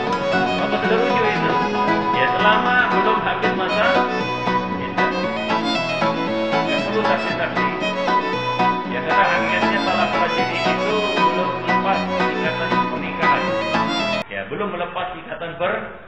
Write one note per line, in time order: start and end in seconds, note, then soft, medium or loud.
0.07 0.41 F#1 medium
0.07 0.56 F#2 medium
0.07 0.12 B3 medium
0.07 0.19 A#4 medium
0.12 0.33 C#4 medium
0.20 0.33 C#5 medium
0.32 0.46 F#3 medium
0.32 0.42 A#3 medium
0.32 0.46 A#3 medium
0.32 0.46 C#4 medium
0.32 0.42 F#4 medium
0.32 0.45 F#4 medium
0.32 0.44 F#4 medium
0.32 0.42 C#5 medium
0.32 0.46 E5 medium
0.32 0.42 F#5 loud
0.46 0.59 C#4 medium
0.46 0.58 F#4 medium
0.46 0.57 F#4 medium
0.46 0.60 D#5 loud
0.58 0.92 C#2 medium
0.58 1.07 C#3 medium
0.58 0.71 F#4 medium
0.58 0.73 C#5 medium
0.72 0.85 F#4 medium
0.72 0.83 F#4 medium
0.84 0.97 F#3 medium
0.84 0.93 A#3 medium
0.84 0.97 A#3 medium
0.84 0.98 C#4 medium
0.84 0.94 F#4 loud
0.84 0.97 F#4 medium
0.84 0.99 A#4 medium
0.84 0.94 C#5 loud
0.84 0.94 F#5 medium
0.98 1.11 C#4 soft
0.98 1.10 F#4 medium
0.98 1.11 C#5 loud
1.10 1.27 E1 medium
1.10 1.60 E2 medium
1.10 1.49 B3 medium
1.10 1.23 B4 medium
1.23 1.37 G#4 medium
1.23 1.60 G#4 medium
1.35 1.58 F#1 medium
1.35 1.49 E3 medium
1.35 1.49 G#3 medium
1.35 1.45 B3 medium
1.35 1.49 B3 medium
1.35 1.50 E4 medium
1.35 1.45 E4 medium
1.35 1.48 E4 medium
1.35 1.45 B4 medium
1.35 2.39 B4 medium
1.35 1.46 G#5 loud
1.49 1.74 B3 medium
1.49 1.62 B3 medium
1.49 1.61 E4 medium
1.49 2.13 G#4 medium
1.62 1.84 G#1 medium
1.62 2.12 B2 medium
1.62 1.98 G#4 medium
1.75 2.01 B3 medium
1.87 2.09 A1 medium
1.87 2.01 E3 medium
1.87 2.01 G#3 medium
1.87 1.97 B3 medium
1.87 2.01 B3 medium
1.87 2.14 E4 medium
1.87 1.97 E4 loud
1.87 2.00 E4 medium
1.87 1.97 B4 loud
1.87 1.98 G#5 loud
2.01 2.13 B3 medium
2.01 2.14 B3 soft
2.13 2.47 B1 medium
2.13 2.63 B2 medium
2.13 2.50 B3 medium
2.27 2.63 F#4 medium
2.39 2.64 F#3 medium
2.39 2.49 B3 medium
2.39 2.64 B3 medium
2.39 2.65 D#4 medium
2.39 2.49 F#4 medium
2.39 2.65 F#4 medium
2.39 2.76 B4 medium
2.39 2.49 D#5 medium
2.39 2.49 B5 medium
2.52 2.77 B3 medium
2.65 2.99 F#1 medium
2.65 3.15 F#2 medium
2.65 3.02 F#4 medium
2.79 3.03 B3 medium
2.90 3.16 F#3 medium
2.90 3.00 B3 medium
2.90 3.16 B3 medium
2.90 3.17 D#4 medium
2.90 3.16 D#4 medium
2.90 3.00 F#4 medium
2.90 3.17 F#4 medium
2.90 3.00 D#5 medium
2.90 3.01 B5 loud
3.04 3.17 B3 medium
3.17 3.51 B1 medium
3.17 3.66 B2 medium
3.42 3.56 F#3 medium
3.42 3.52 B3 medium
3.42 3.49 B3 medium
3.42 3.56 B3 medium
3.42 3.49 D#4 medium
3.42 3.56 D#4 loud
3.42 3.52 F#4 medium
3.42 3.49 F#4 medium
3.42 3.55 F#4 medium
3.42 3.52 D#5 medium
3.42 3.52 B5 medium
3.56 3.69 D#4 medium
3.56 3.68 F#4 medium
3.68 4.03 F#1 medium
3.68 4.18 F#2 medium
3.68 3.81 D#5 medium
3.82 3.96 C#5 medium
3.94 4.19 F#3 medium
3.94 4.04 B3 loud
3.94 4.19 B3 medium
3.94 4.01 B3 medium
3.94 4.01 D#4 medium
3.94 4.20 D#4 loud
3.94 4.04 F#4 medium
3.94 4.01 F#4 medium
3.94 4.20 F#4 medium
3.94 4.07 B4 medium
3.94 4.04 D#5 loud
3.94 4.04 B5 loud
4.08 4.22 A4 medium
4.20 4.54 B1 medium
4.20 4.70 B2 medium
4.20 4.59 B4 medium
4.46 4.70 F#3 medium
4.46 4.55 B3 medium
4.46 4.71 B3 medium
4.46 4.52 B3 medium
4.46 4.71 D#4 medium
4.46 4.52 D#4 medium
4.46 4.55 F#4 medium
4.46 4.53 F#4 medium
4.46 4.71 F#4 medium
4.46 4.56 D#5 medium
4.46 4.56 B5 medium
4.72 5.06 F#1 medium
4.72 5.21 F#2 medium
4.97 5.10 F#3 medium
4.97 5.07 B3 medium
4.97 5.10 B3 loud
4.97 5.04 B3 medium
4.97 5.11 D#4 medium
4.97 5.04 D#4 medium
4.97 5.07 F#4 loud
4.97 5.04 F#4 medium
4.97 5.09 F#4 loud
4.97 5.07 D#5 loud
4.97 5.07 B5 loud
5.10 5.23 D#4 soft
5.10 5.23 F#4 medium
5.10 5.25 C5 loud
5.23 5.57 A1 medium
5.23 5.73 A2 medium
5.23 5.38 C#5 medium
5.36 5.51 D#5 medium
5.49 5.62 E3 medium
5.49 5.58 A3 medium
5.49 5.62 A3 medium
5.49 5.55 C#4 medium
5.49 5.63 C#4 medium
5.49 5.59 E4 medium
5.49 5.55 E4 medium
5.49 5.61 E4 medium
5.49 5.56 A4 medium
5.49 5.59 C#5 loud
5.49 5.62 E5 medium
5.49 5.59 A5 medium
5.62 5.75 C#4 medium
5.62 5.74 E4 medium
5.62 5.77 F5 loud
5.75 6.09 E1 medium
5.75 6.24 E2 loud
5.75 5.90 E5 medium
5.89 6.03 D#5 medium
6.00 6.13 E3 medium
6.00 6.14 A3 medium
6.00 6.10 A3 medium
6.00 6.14 C#4 medium
6.00 6.07 C#4 medium
6.00 6.10 E4 medium
6.00 6.07 E4 medium
6.00 6.13 E4 medium
6.00 6.07 A4 medium
6.00 6.14 C#5 medium
6.00 6.10 C#5 medium
6.00 6.11 A5 loud
6.14 6.27 C#4 soft
6.14 6.26 E4 medium
6.14 6.28 B4 medium
6.26 6.60 A1 medium
6.26 6.76 A2 medium
6.26 6.53 C#5 medium
6.51 6.65 E3 medium
6.51 6.61 A3 medium
6.51 6.65 A3 medium
6.51 6.58 C#4 medium
6.51 6.65 C#4 medium
6.51 6.62 E4 medium
6.51 6.64 E4 medium
6.51 6.59 E4 medium
6.51 6.59 A4 medium
6.51 6.62 C#5 medium
6.51 6.65 F#5 medium
6.51 6.62 A5 medium
6.65 6.78 C#4 medium
6.65 6.77 E4 medium
6.65 6.80 D#5 loud
6.78 7.12 E1 medium
6.78 7.02 G#2 medium
6.78 6.91 E5 medium
6.91 7.05 A4 medium
7.03 7.28 A2 medium
7.03 7.13 A3 medium
7.03 7.10 C#4 medium
7.03 7.13 E4 loud
7.03 7.10 E4 medium
7.03 7.10 A4 medium
7.03 7.16 C#5 medium
7.03 7.14 C#5 loud
7.03 7.14 A5 loud
7.17 7.29 E5 loud
7.29 7.64 B1 loud
7.29 7.79 B2 medium
7.55 7.68 F#3 medium
7.55 7.65 B3 medium
7.55 7.69 B3 medium
7.55 7.62 B3 medium
7.55 7.69 D#4 medium
7.55 7.62 D#4 medium
7.55 7.65 F#4 medium
7.55 7.62 F#4 medium
7.55 7.67 F#4 medium
7.55 7.65 D#5 medium
7.55 7.65 B5 medium
7.69 7.82 D#4 medium
7.69 7.81 F#4 medium
7.81 8.15 F#1 medium
7.81 8.30 F#2 medium
7.81 7.94 D#5 medium
7.95 8.08 C#5 medium
8.07 8.20 F#3 medium
8.07 8.16 B3 medium
8.07 8.13 B3 medium
8.07 8.20 B3 medium
8.07 8.13 D#4 medium
8.07 8.20 D#4 medium
8.07 8.17 F#4 loud
8.07 8.13 F#4 medium
8.07 8.19 F#4 loud
8.07 8.20 B4 medium
8.07 8.17 D#5 loud
8.07 8.17 B5 loud
8.20 8.33 D#4 soft
8.20 8.32 F#4 medium
8.20 8.34 A4 medium
8.33 8.67 B1 medium
8.33 8.82 B2 medium
8.33 8.72 B4 medium
8.59 8.71 F#3 medium
8.59 8.68 B3 medium
8.59 8.65 B3 medium
8.59 8.72 B3 medium
8.59 8.65 D#4 medium
8.59 8.72 D#4 loud
8.59 8.68 F#4 medium
8.59 8.65 F#4 medium
8.59 8.70 F#4 medium
8.59 8.68 D#5 loud
8.59 8.68 B5 medium
8.72 8.85 D#4 medium
8.72 8.84 F#4 medium
8.85 9.19 F#1 medium
8.85 9.09 F#2 medium
9.09 9.35 B2 medium
9.09 9.19 B3 loud
9.09 9.16 B3 medium
9.09 9.17 D#4 medium
9.09 9.19 F#4 medium
9.09 9.17 F#4 medium
9.09 9.20 D#5 medium
9.09 9.20 B5 loud
9.23 9.38 C5 medium
9.36 9.70 A1 medium
9.36 9.85 A2 medium
9.36 9.51 C#5 medium
9.49 9.63 D#5 medium
9.61 9.74 E3 medium
9.61 9.71 A3 medium
9.61 9.74 A3 medium
9.61 9.68 C#4 medium
9.61 9.75 C#4 loud
9.61 9.71 E4 medium
9.61 9.68 E4 medium
9.61 9.73 E4 medium
9.61 9.68 A4 medium
9.61 9.71 C#5 medium
9.61 9.74 E5 medium
9.61 9.71 A5 medium
9.74 9.88 C#4 medium
9.74 9.87 E4 medium
9.74 9.89 F5 loud
9.87 10.21 E1 medium
9.87 10.12 G#2 medium
9.87 10.02 E5 medium
10.01 10.15 D#5 medium
10.13 10.38 A2 medium
10.13 10.22 A3 medium
10.13 10.20 C#4 medium
10.13 10.22 E4 loud
10.13 10.20 E4 medium
10.13 10.20 A4 medium
10.13 10.26 C#5 medium
10.13 10.23 C#5 loud
10.13 10.23 A5 medium
10.26 10.40 B4 medium
10.38 10.73 B1 loud
10.38 10.88 B2 medium
10.38 10.52 F#5 medium
10.52 10.66 E5 medium
10.64 10.89 F#3 medium
10.64 10.74 B3 medium
10.64 10.89 B3 medium
10.64 10.71 B3 medium
10.64 10.90 D#4 medium
10.64 10.71 D#4 medium
10.64 10.74 F#4 medium
10.64 10.71 F#4 medium
10.64 10.90 F#4 loud
10.64 10.77 D#5 medium
10.64 10.74 D#5 medium
10.64 10.75 B5 medium
10.78 10.92 C#5 medium
10.90 11.25 F#2 medium
10.90 11.40 F#2 loud
10.90 11.36 D#5 medium
11.16 11.29 F#3 medium
11.16 11.25 B3 medium
11.16 11.22 B3 medium
11.16 11.29 B3 medium
11.16 11.23 D#4 medium
11.16 11.30 D#4 medium
11.16 11.26 F#4 loud
11.16 11.23 F#4 medium
11.16 11.28 F#4 loud
11.16 11.26 D#5 loud
11.16 11.26 B5 loud
11.30 11.42 D#4 soft
11.30 11.42 F#4 medium
11.42 11.76 B1 medium
11.42 11.91 B2 medium
11.67 11.92 F#3 medium
11.67 11.77 B3 medium
11.67 11.92 B3 medium
11.67 11.74 B3 medium
11.67 11.93 D#4 medium
11.67 11.74 D#4 medium
11.67 11.77 F#4 medium
11.67 11.93 F#4 medium
11.67 11.74 F#4 medium
11.67 11.77 D#5 medium
11.67 11.77 B5 loud
11.93 12.28 F#2 medium
11.93 12.43 F#2 medium
11.93 12.06 D#5 medium
12.07 12.21 C#5 medium
12.19 12.44 F#3 medium
12.19 12.28 B3 medium
12.19 12.44 B3 medium
12.19 12.25 B3 medium
12.19 12.26 D#4 medium
12.19 12.44 D#4 medium
12.19 12.29 F#4 loud
12.19 12.26 F#4 medium
12.19 12.44 F#4 loud
12.19 12.31 B4 medium
12.19 12.29 D#5 loud
12.19 12.29 B5 loud
12.32 12.46 A4 medium
12.44 12.79 B1 medium
12.44 12.94 B2 medium
12.44 12.84 B4 medium
12.70 12.83 F#3 medium
12.70 12.80 B3 medium
12.70 12.83 B3 medium
12.70 12.77 B3 medium
12.70 12.84 D#4 medium
12.70 12.77 D#4 medium
12.70 12.80 F#4 medium
12.70 12.82 F#4 medium
12.70 12.77 F#4 medium
12.70 12.80 D#5 medium
12.70 12.80 B5 loud
12.83 12.97 D#4 medium
12.83 12.96 F#4 medium
12.96 13.45 F#2 medium
12.96 13.30 F#2 medium
13.21 13.34 F#3 medium
13.21 13.31 B3 loud
13.21 13.35 B3 medium
13.21 13.28 B3 medium
13.21 13.35 D#4 medium
13.21 13.29 D#4 medium
13.21 13.31 F#4 loud
13.21 13.34 F#4 medium
13.21 13.29 F#4 medium
13.21 13.32 D#5 loud
13.21 13.32 B5 loud
13.35 13.48 D#4 soft
13.35 13.47 F#4 medium
13.35 13.49 C5 medium
13.47 13.82 A1 loud
13.47 13.96 A2 medium
13.47 13.62 C#5 medium
13.61 13.75 D#5 medium
13.73 13.86 E3 medium
13.73 13.86 A3 medium
13.73 13.83 A3 medium
13.73 13.86 C#4 medium
13.73 13.80 C#4 medium
13.73 13.83 E4 medium
13.73 13.85 E4 medium
13.73 13.80 E4 medium
13.73 13.80 A4 medium
13.73 13.83 C#5 medium
13.73 13.86 E5 medium
13.73 13.83 A5 loud
13.86 13.99 C#4 medium
13.86 13.99 E4 medium
13.86 14.01 F5 loud
13.99 14.22 E1 medium
13.99 14.22 E2 medium
13.99 14.14 E5 medium
14.12 14.22 D#5 medium